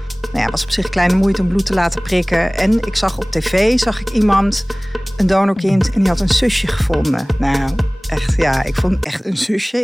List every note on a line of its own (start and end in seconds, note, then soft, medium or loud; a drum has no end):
0.00 1.82 F1 medium
0.10 open hi-hat medium
0.10 shaker medium
0.24 cross-stick medium
0.24 shaker soft
0.35 shaker soft
0.48 cross-stick medium
0.60 open hi-hat medium
0.60 shaker medium
0.73 shaker soft
0.85 cross-stick medium
0.85 shaker soft
1.10 cross-stick medium
1.10 open hi-hat medium
1.10 shaker medium
1.23 shaker soft
1.34 cross-stick medium
1.34 shaker soft
1.59 open hi-hat medium
1.59 shaker medium
1.73 cross-stick medium
1.73 shaker soft
1.84 5.31 F1 medium
1.84 shaker soft
1.97 cross-stick medium
2.09 open hi-hat medium
2.09 shaker medium
2.22 shaker soft
2.33 cross-stick medium
2.33 shaker soft
2.58 cross-stick medium
2.58 open hi-hat medium
2.58 shaker medium
2.72 shaker soft
2.83 cross-stick medium
2.83 shaker soft
3.08 open hi-hat medium
3.08 shaker medium
3.22 cross-stick medium
3.22 shaker soft
3.33 shaker soft
3.46 cross-stick medium
3.58 open hi-hat medium
3.58 shaker medium
3.71 shaker soft
3.82 cross-stick medium
3.82 shaker soft
4.07 cross-stick medium
4.07 open hi-hat medium
4.07 shaker medium
4.21 shaker soft
4.32 cross-stick medium
4.32 shaker soft
4.57 open hi-hat medium
4.57 shaker medium
4.70 cross-stick medium
4.70 shaker soft
4.82 shaker soft
4.95 cross-stick medium
5.06 open hi-hat medium
5.06 shaker medium
5.20 shaker soft
5.56 high tom medium
5.69 mid tom medium
5.81 kick loud
5.81 cross-stick loud
5.81 shaker soft
6.06 6.39 F1 loud
6.06 cross-stick medium
6.06 open hi-hat medium
6.06 shaker medium
6.19 shaker medium
6.30 kick loud
6.30 cross-stick loud
6.30 shaker soft
6.44 6.63 F1 loud
6.55 open hi-hat medium
6.55 shaker medium
6.68 6.88 F1 medium
6.68 cross-stick medium
6.68 shaker medium
6.80 kick loud
6.80 shaker soft
6.93 7.02 C2 medium
6.93 cross-stick loud
7.05 open hi-hat medium
7.05 shaker medium
7.18 shaker medium
7.30 7.63 F1 medium
7.30 kick loud
7.30 cross-stick medium
7.30 shaker soft
7.54 cross-stick medium
7.54 open hi-hat medium
7.54 shaker medium
7.68 7.77 F1 medium
7.68 shaker medium
7.79 kick loud
7.79 cross-stick loud
7.79 shaker soft
8.04 8.38 F1 loud
8.04 open hi-hat medium
8.04 shaker medium
8.17 cross-stick medium
8.17 shaker medium
8.29 kick loud
8.29 shaker soft
8.41 8.61 F1 loud
8.41 cross-stick loud
8.53 open hi-hat medium
8.53 shaker loud
8.67 8.86 F1 medium
8.67 shaker medium
8.78 kick loud
8.78 cross-stick loud
8.78 shaker soft
8.92 9.01 C2 medium